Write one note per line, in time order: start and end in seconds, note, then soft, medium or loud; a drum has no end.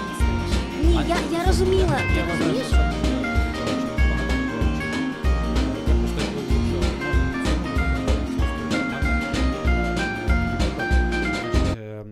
0.00 0.17 C5 loud
0.07 0.20 A#2 medium
0.07 0.20 F3 medium
0.07 0.20 G#3 soft
0.07 0.21 D4 soft
0.07 0.20 F4 soft
0.07 muted upright bass stroke medium
0.07 ride medium
0.20 0.55 F1 medium
0.20 0.39 A#2 medium
0.20 0.38 A#2 medium
0.20 0.39 F3 medium
0.20 0.38 F3 medium
0.20 0.39 G#3 medium
0.20 0.39 D4 medium
0.20 0.37 F4 loud
0.20 0.80 A#4 medium
0.20 kick loud
0.20 ride medium
0.38 0.51 A#2 medium
0.38 0.51 F3 medium
0.38 0.52 G#3 soft
0.38 0.52 D4 medium
0.38 0.52 F4 medium
0.38 ride medium
0.51 0.69 A#2 medium
0.51 0.70 F3 medium
0.51 0.70 G3 medium
0.51 0.71 G#3 medium
0.51 0.71 D4 medium
0.51 0.70 F4 medium
0.51 kick medium
0.51 snare loud
0.51 ride loud
0.70 0.83 A#2 medium
0.70 0.83 F3 medium
0.70 0.84 G#3 medium
0.70 0.84 D4 medium
0.70 0.84 F4 medium
0.70 muted upright bass stroke medium
0.70 ride medium
0.83 1.18 A#1 medium
0.83 1.02 A#2 loud
0.83 1.00 A#2 loud
0.83 1.01 F3 loud
0.83 1.03 F3 medium
0.83 1.03 G#3 medium
0.83 1.02 D4 loud
0.83 1.00 F4 loud
0.83 kick loud
0.83 ride medium
1.02 1.14 A#2 medium
1.02 1.14 F3 medium
1.02 1.15 G#3 medium
1.02 1.15 D4 medium
1.02 1.15 F4 medium
1.02 ride medium
1.15 1.32 A#2 medium
1.15 1.33 F3 medium
1.15 1.32 G3 medium
1.15 1.34 G#3 medium
1.15 1.34 D4 medium
1.15 1.32 F4 medium
1.15 snare loud
1.15 ride medium
1.33 1.45 A#2 medium
1.33 1.46 F3 medium
1.33 1.46 G#3 soft
1.33 1.46 D4 soft
1.33 1.46 F4 medium
1.33 muted upright bass stroke medium
1.33 ride medium
1.46 1.81 F1 medium
1.46 1.65 A#2 medium
1.46 1.63 A#2 medium
1.46 1.65 F3 loud
1.46 1.63 F3 loud
1.46 1.65 G#3 loud
1.46 1.64 D4 loud
1.46 1.63 F4 loud
1.46 kick loud
1.46 ride medium
1.64 1.77 A#2 medium
1.64 1.77 F3 medium
1.64 1.76 G#3 soft
1.64 1.77 D4 medium
1.64 1.77 F4 medium
1.64 snare soft
1.64 ride medium
1.76 1.95 A#2 medium
1.76 1.96 F3 medium
1.76 1.95 G3 medium
1.76 1.96 G#3 medium
1.76 1.96 D4 medium
1.76 1.94 F4 medium
1.76 kick medium
1.76 snare medium
1.88 mid tom medium
1.95 2.08 A#2 medium
1.95 2.08 F3 medium
1.95 2.08 G#3 soft
1.95 2.08 D4 medium
1.95 2.09 F4 medium
1.95 2.29 C5 medium
1.95 muted upright bass stroke medium
1.95 floor tom loud
2.08 2.44 D#2 medium
2.08 2.27 D#3 medium
2.08 2.26 D#3 medium
2.08 2.27 A#3 medium
2.08 2.26 A#3 medium
2.08 2.27 C#4 medium
2.08 2.25 G4 medium
2.08 kick loud
2.08 snare soft
2.08 ride medium
2.26 2.40 D#3 medium
2.26 2.40 A#3 medium
2.26 2.40 A#3 soft
2.26 2.40 C#4 medium
2.26 2.40 G4 medium
2.26 2.42 C#5 medium
2.26 snare soft
2.26 ride medium
2.40 2.59 D#3 medium
2.40 2.58 D#3 medium
2.40 2.60 A#3 medium
2.40 2.58 C4 medium
2.40 2.59 C#4 medium
2.40 2.57 G4 medium
2.40 2.60 D#5 medium
2.40 snare loud
2.40 ride medium
2.59 2.71 D#3 medium
2.59 2.72 A#3 medium
2.59 2.71 A#3 soft
2.59 2.71 C#4 soft
2.59 2.72 G4 medium
2.59 2.66 D#5 loud
2.59 muted upright bass stroke medium
2.59 ride medium
2.71 3.07 A#1 medium
2.71 2.90 D#3 medium
2.71 2.89 D#3 medium
2.71 2.91 A#3 medium
2.71 2.89 A#3 loud
2.71 2.90 C#4 medium
2.71 2.89 G4 medium
2.71 2.91 F5 loud
2.71 kick loud
2.71 ride medium
2.90 3.03 D#3 medium
2.90 3.03 A#3 medium
2.90 3.02 A#3 soft
2.90 3.03 C#4 medium
2.90 3.03 G4 medium
2.90 3.23 D#5 medium
2.90 snare soft
2.90 ride medium
3.02 3.22 D#3 medium
3.02 3.21 D#3 medium
3.02 3.22 A#3 medium
3.02 3.21 C4 medium
3.02 3.21 C#4 medium
3.02 3.20 G4 medium
3.02 kick medium
3.02 snare loud
3.02 ride medium
3.21 3.34 D#3 medium
3.21 3.33 A#3 soft
3.21 3.35 A#3 medium
3.21 3.34 C#4 medium
3.21 3.34 G4 medium
3.21 3.53 F5 loud
3.21 muted upright bass stroke medium
3.21 ride medium
3.33 3.70 D#2 medium
3.33 3.53 D#3 medium
3.33 3.54 A#3 medium
3.33 3.53 A#3 medium
3.33 3.53 C#4 medium
3.33 3.52 G4 medium
3.33 kick loud
3.33 snare soft
3.33 ride medium
3.53 3.66 D#3 medium
3.53 3.67 A#3 medium
3.53 3.66 A#3 soft
3.53 3.67 C#4 soft
3.53 3.67 G4 medium
3.53 3.98 D#5 loud
3.53 snare soft
3.53 ride medium
3.66 3.85 D#3 medium
3.66 3.84 D#3 medium
3.66 3.86 A#3 medium
3.66 3.84 C4 medium
3.66 3.85 C#4 medium
3.66 3.83 G4 medium
3.66 snare loud
3.66 ride medium
3.85 3.98 D#3 medium
3.85 3.98 A#3 medium
3.85 3.97 A#3 soft
3.85 3.97 C#4 soft
3.85 3.98 G4 medium
3.85 muted upright bass stroke medium
3.85 ride medium
3.97 4.33 A#1 medium
3.97 4.16 D#3 medium
3.97 4.17 A#3 medium
3.97 4.16 A#3 medium
3.97 4.15 C#4 loud
3.97 4.14 G4 medium
3.97 4.16 C#5 loud
3.97 kick loud
3.97 ride medium
4.15 4.29 D#3 medium
4.15 4.29 A#3 soft
4.15 4.29 A#3 medium
4.15 4.30 C#4 medium
4.15 4.29 G4 medium
4.15 4.29 C#5 medium
4.15 snare soft
4.15 ride medium
4.29 4.48 D#3 medium
4.29 4.47 D#3 medium
4.29 4.49 A#3 medium
4.29 4.47 C4 loud
4.29 4.48 C#4 medium
4.29 4.46 G4 medium
4.29 4.48 C#5 medium
4.29 kick medium
4.29 snare loud
4.29 ride medium
4.48 4.60 D#3 medium
4.48 4.61 A#3 medium
4.48 4.60 A#3 medium
4.48 4.61 C#4 medium
4.48 4.61 G4 medium
4.48 4.80 C5 loud
4.48 muted upright bass stroke medium
4.48 ride medium
4.61 4.96 D#2 medium
4.61 4.80 D#3 medium
4.61 4.78 D#3 medium
4.61 4.80 A#3 medium
4.61 4.78 A#3 loud
4.61 4.80 C#4 loud
4.61 4.78 G4 medium
4.61 kick loud
4.61 ride medium
4.79 4.92 D#3 medium
4.79 4.92 A#3 medium
4.79 4.92 A#3 soft
4.79 4.93 C#4 soft
4.79 4.93 G4 medium
4.79 5.22 C#5 medium
4.79 ride medium
4.92 5.11 D#3 medium
4.92 5.10 D#3 medium
4.92 5.12 A#3 medium
4.92 5.10 C4 loud
4.92 5.11 C#4 medium
4.92 5.09 G4 medium
4.92 snare loud
4.92 ride medium
5.10 5.23 D#3 medium
5.10 5.23 A#3 medium
5.10 5.22 A#3 soft
5.10 5.23 C#4 soft
5.10 5.23 G4 medium
5.10 muted upright bass stroke medium
5.10 ride medium
5.23 5.59 A#1 medium
5.23 5.42 D#3 medium
5.23 5.41 D#3 medium
5.23 5.43 A#3 medium
5.23 5.42 A#3 medium
5.23 5.42 C#4 medium
5.23 5.41 G4 loud
5.23 5.84 D#5 medium
5.23 kick loud
5.23 ride medium
5.42 5.54 D#3 medium
5.42 5.55 A#3 medium
5.42 5.54 A#3 soft
5.42 5.55 C#4 soft
5.42 5.55 G4 medium
5.42 ride medium
5.54 5.74 D#3 medium
5.54 5.72 D#3 medium
5.54 5.74 A#3 medium
5.54 5.72 C4 loud
5.54 5.73 C#4 medium
5.54 5.72 G4 medium
5.54 kick medium
5.54 snare loud
5.54 ride medium
5.73 5.86 D#3 medium
5.73 5.86 A#3 medium
5.73 5.87 A#3 medium
5.73 5.87 C#4 medium
5.73 5.87 G4 medium
5.73 muted upright bass stroke medium
5.73 ride medium
5.86 6.22 A#1 medium
5.86 6.05 A#2 loud
5.86 6.04 A#2 medium
5.86 6.06 F3 medium
5.86 6.04 F3 loud
5.86 6.06 G#3 medium
5.86 6.04 D4 medium
5.86 6.03 F4 loud
5.86 kick loud
5.86 ride medium
6.04 6.17 A#2 medium
6.04 6.18 F3 medium
6.04 6.16 G#3 medium
6.04 6.17 D4 soft
6.04 6.18 F4 medium
6.04 ride medium
6.16 6.36 A#2 medium
6.16 6.36 F3 medium
6.16 6.36 G3 loud
6.16 6.37 G#3 medium
6.16 6.36 D4 medium
6.16 6.35 F4 medium
6.16 snare loud
6.16 ride medium
6.36 6.49 A#2 medium
6.36 6.49 F3 medium
6.36 6.48 G#3 soft
6.36 6.49 D4 medium
6.36 6.49 F4 medium
6.36 muted upright bass stroke medium
6.36 ride medium
6.48 6.85 F1 medium
6.48 6.68 A#2 loud
6.48 6.67 A#2 medium
6.48 6.68 F3 loud
6.48 6.68 F3 medium
6.48 6.68 G#3 loud
6.48 6.67 D4 loud
6.48 6.66 F4 loud
6.48 kick loud
6.48 ride medium
6.67 6.81 A#2 medium
6.67 6.81 F3 medium
6.67 6.80 G#3 medium
6.67 6.80 D4 medium
6.67 6.81 F4 medium
6.67 ride medium
6.80 6.99 A#2 medium
6.80 6.99 F3 medium
6.80 6.99 G3 medium
6.80 6.99 G#3 medium
6.80 6.98 D4 medium
6.80 6.97 F4 medium
6.80 kick medium
6.80 snare loud
6.80 ride loud
6.98 7.12 A#2 medium
6.98 7.12 F3 medium
6.98 7.13 G#3 medium
6.98 7.13 D4 medium
6.98 7.12 F4 medium
6.98 7.30 C5 medium
6.98 muted upright bass stroke medium
6.98 ride medium
7.12 7.26 F1 medium
7.12 7.31 F2 medium
7.12 7.30 F2 medium
7.12 7.32 C3 medium
7.12 7.31 C3 loud
7.12 7.32 D#3 medium
7.12 7.31 A3 medium
7.12 7.30 D#4 medium
7.12 7.29 F4 medium
7.12 kick loud
7.12 ride medium
7.30 7.43 F2 medium
7.30 7.44 C3 medium
7.30 7.43 D#3 soft
7.30 7.43 A3 soft
7.30 7.44 D#4 soft
7.30 7.44 F4 medium
7.30 7.46 D5 medium
7.30 muted upright bass stroke medium
7.30 ride medium
7.44 7.61 A#1 medium
7.44 7.62 F2 medium
7.44 7.62 D3 loud
7.44 7.63 D#3 medium
7.44 7.63 A3 medium
7.44 7.62 D#4 medium
7.44 7.61 F4 medium
7.44 7.51 D#5 loud
7.44 snare loud
7.44 ride medium
7.62 7.75 F2 medium
7.62 7.75 C3 medium
7.62 7.75 D#3 soft
7.62 7.75 A3 soft
7.62 7.76 D#4 soft
7.62 7.76 F4 medium
7.62 7.77 D#5 loud
7.62 muted upright bass stroke medium
7.62 ride medium
7.75 7.92 C2 medium
7.75 7.94 F2 medium
7.75 7.93 F2 medium
7.75 7.95 C3 medium
7.75 7.93 C3 loud
7.75 7.95 D#3 medium
7.75 7.94 A3 medium
7.75 7.93 D#4 loud
7.75 7.92 F4 loud
7.75 7.97 F5 loud
7.75 kick loud
7.75 ride medium
7.94 8.06 F2 medium
7.94 8.07 C3 medium
7.94 8.05 D#3 soft
7.94 8.05 A3 soft
7.94 8.07 D#4 medium
7.94 8.07 F4 medium
7.94 8.42 D#5 medium
7.94 muted upright bass stroke medium
7.94 snare soft
7.94 ride medium
8.06 8.23 D2 medium
8.06 8.24 F2 medium
8.06 8.25 D3 medium
8.06 8.25 D#3 medium
8.06 8.25 A3 medium
8.06 8.24 D#4 medium
8.06 8.23 F4 medium
8.06 kick medium
8.06 snare loud
8.06 ride medium
8.25 8.38 F2 medium
8.25 8.38 C3 medium
8.25 8.37 D#3 soft
8.25 8.38 A3 medium
8.25 8.39 D#4 medium
8.25 8.38 F4 medium
8.25 ride medium
8.38 8.74 D#2 medium
8.38 8.58 D#3 medium
8.38 8.56 D#3 medium
8.38 8.58 A#3 medium
8.38 8.56 A#3 loud
8.38 8.57 C#4 medium
8.38 8.55 G4 medium
8.38 8.70 C#5 loud
8.38 kick loud
8.38 ride medium
8.57 8.69 D#3 medium
8.57 8.69 A#3 medium
8.57 8.69 A#3 soft
8.57 8.71 C#4 medium
8.57 8.70 G4 medium
8.57 ride medium
8.70 8.89 D#3 medium
8.70 8.87 D#3 medium
8.70 8.89 A#3 medium
8.70 8.88 C4 loud
8.70 8.90 C#4 medium
8.70 8.88 G4 medium
8.70 snare loud
8.70 ride medium
8.74 8.92 F5 loud
8.88 9.01 D#3 medium
8.88 9.01 A#3 medium
8.88 9.02 A#3 soft
8.88 9.03 C#4 soft
8.88 9.02 G4 medium
8.88 9.04 G5 loud
8.88 muted upright bass stroke medium
8.88 ride medium
9.02 9.18 C#2 medium
9.02 9.19 D#3 medium
9.02 9.21 D#3 medium
9.02 9.19 A#3 medium
9.02 9.21 A#3 medium
9.02 9.21 C#4 loud
9.02 9.20 G4 loud
9.02 9.36 F5 loud
9.02 kick loud
9.02 ride loud
9.20 9.32 D#3 medium
9.20 9.32 A#3 medium
9.20 9.34 A#3 medium
9.20 9.35 C#4 medium
9.20 9.34 G4 medium
9.20 snare soft
9.20 ride medium
9.33 9.49 C2 loud
9.33 9.50 D#3 medium
9.33 9.52 D#3 medium
9.33 9.53 A#3 medium
9.33 9.51 C4 loud
9.33 9.52 C#4 medium
9.33 9.51 G4 medium
9.33 9.67 D#5 loud
9.33 kick medium
9.33 snare loud
9.33 ride loud
9.52 9.64 D#3 medium
9.52 9.64 A#3 medium
9.52 9.66 A#3 medium
9.52 9.66 C#4 medium
9.52 9.65 G4 medium
9.52 ride medium
9.65 10.00 A#1 medium
9.65 9.82 A#2 medium
9.65 9.84 A#2 medium
9.65 9.82 F3 medium
9.65 9.84 F3 medium
9.65 9.84 G#3 medium
9.65 9.83 D4 medium
9.65 9.82 F4 medium
9.65 9.99 F5 loud
9.65 kick loud
9.65 ride medium
9.83 9.95 A#2 medium
9.83 9.96 F3 medium
9.83 9.97 G#3 soft
9.83 9.97 D4 medium
9.83 9.96 F4 medium
9.83 snare soft
9.83 ride medium
9.96 10.13 A#2 medium
9.96 10.15 F3 medium
9.96 10.14 G3 medium
9.96 10.16 G#3 medium
9.96 10.15 D4 medium
9.96 10.13 F4 medium
9.96 10.29 G5 loud
9.96 snare loud
9.96 ride medium
10.14 10.27 A#2 medium
10.14 10.27 F3 medium
10.14 10.28 G#3 soft
10.14 10.28 D4 soft
10.14 10.28 F4 medium
10.14 muted upright bass stroke medium
10.14 ride medium
10.27 10.63 F1 medium
10.27 10.46 A#2 loud
10.27 10.45 A#2 medium
10.27 10.47 F3 medium
10.27 10.45 F3 loud
10.27 10.47 G#3 medium
10.27 10.47 D4 loud
10.27 10.45 F4 medium
10.27 10.79 F5 loud
10.27 kick loud
10.27 ride medium
10.46 10.58 A#2 medium
10.46 10.59 F3 medium
10.46 10.59 G#3 soft
10.46 10.60 D4 medium
10.46 10.60 F4 medium
10.46 ride medium
10.59 10.76 A#2 medium
10.59 10.78 F3 medium
10.59 10.77 G3 loud
10.59 10.79 G#3 medium
10.59 10.78 D4 medium
10.59 10.76 F4 medium
10.59 kick medium
10.59 snare loud
10.59 ride medium
10.78 10.90 A#2 medium
10.78 10.90 F3 medium
10.78 10.91 G#3 medium
10.78 10.91 D4 medium
10.78 10.91 F4 medium
10.78 11.11 G5 loud
10.78 muted upright bass stroke medium
10.78 snare soft
10.78 ride medium
10.91 11.26 A#1 medium
10.91 11.10 A#2 medium
10.91 11.08 A#2 loud
10.91 11.08 F3 loud
10.91 11.10 F3 medium
10.91 11.10 G#3 medium
10.91 11.10 D4 medium
10.91 11.08 F4 loud
10.91 kick loud
10.91 snare medium
11.09 11.21 A#2 medium
11.09 11.21 F3 medium
11.09 11.22 G#3 soft
11.09 11.23 D4 soft
11.09 11.22 F4 medium
11.09 11.24 G5 loud
11.09 snare medium
11.22 11.40 A#2 medium
11.22 11.41 F3 medium
11.22 11.40 G3 medium
11.22 11.41 G#3 medium
11.22 11.40 D4 medium
11.22 11.39 F4 medium
11.22 11.43 F5 medium
11.22 snare medium
11.33 snare medium
11.40 11.53 A#2 medium
11.40 11.53 F3 medium
11.40 11.54 G#3 soft
11.40 11.54 D4 soft
11.40 11.54 F4 medium
11.40 11.75 D#5 medium
11.40 muted upright bass stroke medium
11.53 11.75 F1 loud
11.53 11.72 F2 medium
11.53 11.71 F2 medium
11.53 11.73 C3 medium
11.53 11.71 C3 medium
11.53 11.73 D#3 medium
11.53 11.72 A3 medium
11.53 11.71 D#4 loud
11.53 11.70 F4 medium
11.53 kick loud
11.53 snare medium
11.64 snare medium
11.71 11.75 F4 medium